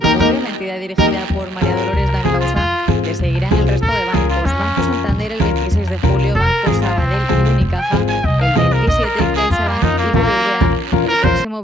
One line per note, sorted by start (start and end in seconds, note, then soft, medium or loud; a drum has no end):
0.03 0.16 D#2 medium
0.03 0.14 A#3 medium
0.03 0.15 A#3 loud
0.03 0.14 D#4 medium
0.03 0.14 G4 medium
0.03 0.12 A#4 loud
0.03 bombo low loud
0.03 high conga loud
0.03 long guiro medium
0.19 0.32 D#2 medium
0.19 0.30 A#3 medium
0.19 0.31 A#3 loud
0.19 0.30 D#4 medium
0.19 0.31 D#4 medium
0.19 0.30 G4 medium
0.19 0.30 G4 loud
0.19 0.28 A#4 medium
0.19 bombo low medium
0.19 high conga medium
0.19 long guiro medium
0.98 1.10 D#2 loud
0.98 1.09 A#3 medium
0.98 1.09 D#4 medium
0.98 1.09 G4 medium
0.98 1.06 A#4 loud
0.98 bombo low medium
0.98 high conga loud
0.98 long guiro loud
1.30 1.43 F2 medium
1.30 bombo low medium
1.30 high conga soft
1.30 long guiro medium
1.61 1.87 G#2 medium
1.61 1.84 C4 medium
1.61 1.84 F4 medium
1.61 1.84 G#4 medium
1.61 2.23 A#4 medium
1.61 bombo rim medium
1.61 high conga medium
1.61 short guiro medium
1.77 short guiro medium
1.93 2.19 C2 medium
1.93 bombo low medium
1.93 high conga soft
1.93 long guiro medium
2.09 bombo rim medium
2.24 2.50 C2 medium
2.24 2.47 C4 medium
2.24 2.47 F4 medium
2.24 2.39 G#4 medium
2.24 2.47 G#4 medium
2.24 bombo rim medium
2.24 high conga medium
2.24 short guiro medium
2.40 2.55 F4 medium
2.40 short guiro medium
2.55 2.69 F2 loud
2.55 2.87 F4 loud
2.55 bombo low medium
2.55 high conga soft
2.55 long guiro medium
2.88 3.13 G#2 medium
2.88 3.10 C4 medium
2.88 3.10 F4 medium
2.88 3.11 G#4 medium
2.88 bombo rim medium
2.88 high conga medium
2.88 short guiro medium
3.04 short guiro medium
3.19 3.45 C2 medium
3.19 bombo low medium
3.19 high conga soft
3.19 long guiro medium
3.35 bombo rim medium
3.51 3.77 C2 medium
3.51 3.73 C4 medium
3.51 3.73 F4 medium
3.51 3.73 G#4 loud
3.51 bombo low medium
3.51 bombo rim medium
3.51 high conga medium
3.51 low conga medium
3.51 short guiro medium
3.67 short guiro medium
3.82 3.95 A#1 loud
3.82 4.15 A#4 loud
3.82 bombo low medium
3.82 high conga soft
3.82 long guiro medium
4.13 4.39 C#2 medium
4.13 4.36 C#4 medium
4.13 4.36 F4 medium
4.13 4.29 G#4 medium
4.13 4.36 A#4 medium
4.13 bombo rim medium
4.13 high conga medium
4.13 short guiro medium
4.29 4.46 F4 medium
4.29 short guiro medium
4.45 4.71 F2 medium
4.45 5.07 C#4 medium
4.45 bombo low medium
4.45 high conga soft
4.45 long guiro medium
4.62 bombo rim medium
4.77 5.03 F2 medium
4.77 4.99 C#4 medium
4.77 5.00 F4 medium
4.77 5.00 A#4 medium
4.77 bombo rim medium
4.77 high conga medium
4.77 short guiro medium
4.93 short guiro medium
5.08 5.21 A#1 loud
5.08 bombo low medium
5.08 high conga soft
5.08 long guiro medium
5.40 5.65 C#2 medium
5.40 5.63 C#4 medium
5.40 5.63 F4 medium
5.40 5.63 A#4 medium
5.40 bombo rim medium
5.40 high conga medium
5.40 short guiro medium
5.56 short guiro medium
5.71 5.97 F2 medium
5.71 bombo low medium
5.71 high conga soft
5.71 long guiro medium
5.88 bombo rim medium
6.03 6.29 C2 medium
6.03 6.25 C#4 medium
6.03 6.26 F4 medium
6.03 6.26 A#4 medium
6.03 bombo low medium
6.03 bombo rim medium
6.03 high conga medium
6.03 low conga medium
6.03 short guiro medium
6.19 short guiro medium
6.35 6.48 F1 loud
6.35 6.68 A#4 loud
6.35 bombo low medium
6.35 high conga soft
6.35 long guiro medium
6.66 6.92 G#1 loud
6.66 6.88 C4 medium
6.66 6.89 F4 medium
6.66 6.81 G#4 medium
6.66 6.89 G#4 medium
6.66 bombo rim medium
6.66 high conga medium
6.66 short guiro medium
6.82 7.00 F4 medium
6.82 short guiro medium
6.98 7.23 C2 medium
6.98 7.59 C4 loud
6.98 bombo low medium
6.98 high conga soft
6.98 long guiro medium
7.14 bombo rim medium
7.29 7.55 C2 loud
7.29 7.52 C4 medium
7.29 7.52 F4 medium
7.29 7.52 G#4 medium
7.29 bombo rim medium
7.29 high conga medium
7.29 short guiro medium
7.45 short guiro medium
7.61 7.74 F1 loud
7.61 bombo low medium
7.61 high conga soft
7.61 long guiro medium
7.77 7.92 G#5 loud
7.92 8.18 G#1 loud
7.92 8.15 C4 medium
7.92 8.15 F4 medium
7.92 8.15 G#4 medium
7.92 bombo rim medium
7.92 high conga medium
7.92 short guiro medium
8.08 8.27 G#5 medium
8.08 short guiro medium
8.24 8.49 C2 medium
8.24 8.40 D#5 medium
8.24 bombo low medium
8.24 high conga soft
8.24 long guiro medium
8.40 8.56 F5 medium
8.40 bombo rim medium
8.55 8.81 C2 loud
8.55 8.78 C4 medium
8.55 8.78 F4 medium
8.55 8.78 G#4 medium
8.55 8.74 D#5 medium
8.55 bombo low medium
8.55 bombo rim medium
8.55 high conga medium
8.55 low conga medium
8.55 short guiro medium
8.71 8.87 A#4 medium
8.71 short guiro medium
8.87 9.00 A#1 loud
8.87 9.06 D#5 medium
8.87 bombo low medium
8.87 high conga soft
8.87 long guiro medium
9.04 9.22 A#4 medium
9.18 9.44 C#2 medium
9.18 9.41 C#4 medium
9.18 9.41 F4 medium
9.18 9.35 F4 medium
9.18 9.41 A#4 medium
9.18 bombo rim medium
9.18 high conga medium
9.18 short guiro medium
9.34 9.51 G#4 loud
9.34 short guiro medium
9.50 9.76 F2 medium
9.50 9.69 F4 medium
9.50 bombo low medium
9.50 high conga soft
9.50 long guiro medium
9.66 9.85 A#3 medium
9.66 bombo rim medium
9.82 10.07 F2 loud
9.82 10.05 C#4 medium
9.82 9.98 D#4 loud
9.82 10.05 F4 medium
9.82 10.05 A#4 medium
9.82 bombo rim medium
9.82 high conga medium
9.82 short guiro medium
9.97 10.13 A#3 loud
9.97 short guiro medium
10.13 10.25 A#1 loud
10.13 10.76 A#3 loud
10.13 10.24 C#4 medium
10.13 10.24 F4 loud
10.13 10.24 A#4 medium
10.13 bombo low medium
10.13 high conga loud
10.13 long guiro medium
10.60 10.73 A#1 loud
10.60 10.71 C#4 loud
10.60 10.71 F4 medium
10.60 10.71 A#4 medium
10.60 bombo low loud
10.60 high conga loud
10.60 long guiro loud
10.92 11.04 A#1 medium
10.92 11.02 C#4 loud
10.92 11.03 F4 loud
10.92 11.03 A#4 loud
10.92 bombo low medium
10.92 high conga loud
10.92 long guiro loud
11.08 11.25 A#4 loud
11.23 11.36 A#1 loud
11.23 11.34 C#4 loud
11.23 11.35 F4 medium
11.23 11.34 A#4 medium
11.23 11.45 C5 loud
11.23 bombo low loud
11.23 high conga loud
11.23 long guiro medium
11.40 11.45 F1 medium
11.40 high conga soft
11.40 long guiro medium